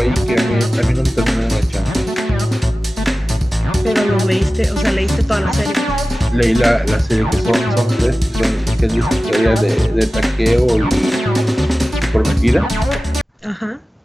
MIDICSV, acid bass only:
0, 0, Header, 1, 2, 480
1, 0, Start_track
1, 0, Tempo, 447761
1, 893, Time_signature, 4, 2, 24, 8
1, 14164, End_track
2, 0, Start_track
2, 0, Title_t, "Acid bass"
2, 0, Program_c, 0, 38
2, 66, Note_on_c, 0, 57, 101
2, 155, Note_off_c, 0, 57, 0
2, 176, Note_on_c, 0, 43, 81
2, 246, Note_off_c, 0, 43, 0
2, 301, Note_on_c, 0, 57, 100
2, 362, Note_off_c, 0, 57, 0
2, 417, Note_on_c, 0, 57, 81
2, 548, Note_on_c, 0, 55, 75
2, 564, Note_off_c, 0, 57, 0
2, 658, Note_on_c, 0, 57, 101
2, 674, Note_off_c, 0, 55, 0
2, 698, Note_off_c, 0, 57, 0
2, 895, Note_on_c, 0, 45, 81
2, 965, Note_off_c, 0, 45, 0
2, 1264, Note_on_c, 0, 57, 98
2, 1324, Note_off_c, 0, 57, 0
2, 1615, Note_on_c, 0, 45, 76
2, 1685, Note_off_c, 0, 45, 0
2, 1856, Note_on_c, 0, 33, 84
2, 1980, Note_on_c, 0, 57, 104
2, 1996, Note_off_c, 0, 33, 0
2, 2072, Note_off_c, 0, 57, 0
2, 2099, Note_on_c, 0, 43, 78
2, 2167, Note_off_c, 0, 43, 0
2, 2225, Note_on_c, 0, 57, 96
2, 2284, Note_off_c, 0, 57, 0
2, 2336, Note_on_c, 0, 57, 84
2, 2464, Note_on_c, 0, 55, 76
2, 2480, Note_off_c, 0, 57, 0
2, 2570, Note_on_c, 0, 57, 105
2, 2586, Note_off_c, 0, 55, 0
2, 2614, Note_off_c, 0, 57, 0
2, 2814, Note_on_c, 0, 45, 81
2, 2884, Note_off_c, 0, 45, 0
2, 3184, Note_on_c, 0, 57, 99
2, 3244, Note_off_c, 0, 57, 0
2, 3532, Note_on_c, 0, 45, 77
2, 3604, Note_off_c, 0, 45, 0
2, 3772, Note_on_c, 0, 33, 86
2, 3901, Note_on_c, 0, 57, 97
2, 3917, Note_off_c, 0, 33, 0
2, 3993, Note_off_c, 0, 57, 0
2, 4012, Note_on_c, 0, 43, 78
2, 4084, Note_off_c, 0, 43, 0
2, 4143, Note_on_c, 0, 57, 97
2, 4203, Note_off_c, 0, 57, 0
2, 4253, Note_on_c, 0, 57, 83
2, 4384, Note_on_c, 0, 55, 78
2, 4400, Note_off_c, 0, 57, 0
2, 4493, Note_on_c, 0, 57, 104
2, 4509, Note_off_c, 0, 55, 0
2, 4535, Note_off_c, 0, 57, 0
2, 4734, Note_on_c, 0, 50, 83
2, 4804, Note_off_c, 0, 50, 0
2, 5102, Note_on_c, 0, 62, 96
2, 5163, Note_off_c, 0, 62, 0
2, 5457, Note_on_c, 0, 50, 78
2, 5526, Note_off_c, 0, 50, 0
2, 5697, Note_on_c, 0, 38, 83
2, 5824, Note_on_c, 0, 62, 106
2, 5840, Note_off_c, 0, 38, 0
2, 5914, Note_off_c, 0, 62, 0
2, 5940, Note_on_c, 0, 49, 76
2, 6007, Note_off_c, 0, 49, 0
2, 6066, Note_on_c, 0, 62, 100
2, 6125, Note_off_c, 0, 62, 0
2, 6181, Note_on_c, 0, 62, 82
2, 6308, Note_on_c, 0, 61, 75
2, 6324, Note_off_c, 0, 62, 0
2, 6418, Note_on_c, 0, 62, 100
2, 6434, Note_off_c, 0, 61, 0
2, 6458, Note_off_c, 0, 62, 0
2, 6659, Note_on_c, 0, 45, 85
2, 6727, Note_off_c, 0, 45, 0
2, 7026, Note_on_c, 0, 57, 100
2, 7085, Note_off_c, 0, 57, 0
2, 7380, Note_on_c, 0, 45, 76
2, 7447, Note_off_c, 0, 45, 0
2, 7620, Note_on_c, 0, 33, 83
2, 7751, Note_on_c, 0, 57, 102
2, 7767, Note_off_c, 0, 33, 0
2, 7838, Note_off_c, 0, 57, 0
2, 7860, Note_on_c, 0, 43, 79
2, 7927, Note_off_c, 0, 43, 0
2, 7986, Note_on_c, 0, 57, 101
2, 8045, Note_off_c, 0, 57, 0
2, 8100, Note_on_c, 0, 57, 85
2, 8231, Note_on_c, 0, 55, 72
2, 8247, Note_off_c, 0, 57, 0
2, 8337, Note_on_c, 0, 57, 106
2, 8354, Note_off_c, 0, 55, 0
2, 8378, Note_off_c, 0, 57, 0
2, 8582, Note_on_c, 0, 45, 82
2, 8648, Note_off_c, 0, 45, 0
2, 8949, Note_on_c, 0, 57, 102
2, 9006, Note_off_c, 0, 57, 0
2, 9296, Note_on_c, 0, 45, 81
2, 9366, Note_off_c, 0, 45, 0
2, 9533, Note_on_c, 0, 33, 87
2, 9667, Note_on_c, 0, 57, 102
2, 9683, Note_off_c, 0, 33, 0
2, 9756, Note_off_c, 0, 57, 0
2, 9776, Note_on_c, 0, 43, 76
2, 9846, Note_off_c, 0, 43, 0
2, 9905, Note_on_c, 0, 57, 98
2, 9964, Note_off_c, 0, 57, 0
2, 10018, Note_on_c, 0, 57, 82
2, 10144, Note_on_c, 0, 55, 75
2, 10160, Note_off_c, 0, 57, 0
2, 10253, Note_on_c, 0, 57, 99
2, 10270, Note_off_c, 0, 55, 0
2, 10296, Note_off_c, 0, 57, 0
2, 10494, Note_on_c, 0, 45, 84
2, 10564, Note_off_c, 0, 45, 0
2, 10864, Note_on_c, 0, 57, 96
2, 10924, Note_off_c, 0, 57, 0
2, 11216, Note_on_c, 0, 45, 79
2, 11285, Note_off_c, 0, 45, 0
2, 11456, Note_on_c, 0, 33, 88
2, 11585, Note_on_c, 0, 57, 99
2, 11601, Note_off_c, 0, 33, 0
2, 11675, Note_off_c, 0, 57, 0
2, 11698, Note_on_c, 0, 43, 76
2, 11766, Note_off_c, 0, 43, 0
2, 11828, Note_on_c, 0, 57, 99
2, 11886, Note_off_c, 0, 57, 0
2, 11940, Note_on_c, 0, 57, 85
2, 12068, Note_on_c, 0, 55, 75
2, 12084, Note_off_c, 0, 57, 0
2, 12177, Note_on_c, 0, 57, 103
2, 12193, Note_off_c, 0, 55, 0
2, 12218, Note_off_c, 0, 57, 0
2, 12416, Note_on_c, 0, 50, 82
2, 12485, Note_off_c, 0, 50, 0
2, 12785, Note_on_c, 0, 62, 101
2, 12844, Note_off_c, 0, 62, 0
2, 13136, Note_on_c, 0, 50, 81
2, 13205, Note_off_c, 0, 50, 0
2, 13379, Note_on_c, 0, 38, 83
2, 13505, Note_on_c, 0, 62, 101
2, 13521, Note_off_c, 0, 38, 0
2, 13595, Note_off_c, 0, 62, 0
2, 13617, Note_on_c, 0, 57, 105
2, 13750, Note_on_c, 0, 62, 75
2, 13766, Note_off_c, 0, 57, 0
2, 13862, Note_on_c, 0, 50, 86
2, 13878, Note_off_c, 0, 62, 0
2, 13900, Note_off_c, 0, 50, 0
2, 14099, Note_on_c, 0, 62, 102
2, 14164, Note_off_c, 0, 62, 0
2, 14164, End_track
0, 0, End_of_file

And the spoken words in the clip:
ahí que a mí, a mí no me terminó de enganchar. Pero los leíste, o sea, leíste toda la serie leí la, serie que son, son tres, que son que es la historia de, de Takeo y su prometida. Ajá.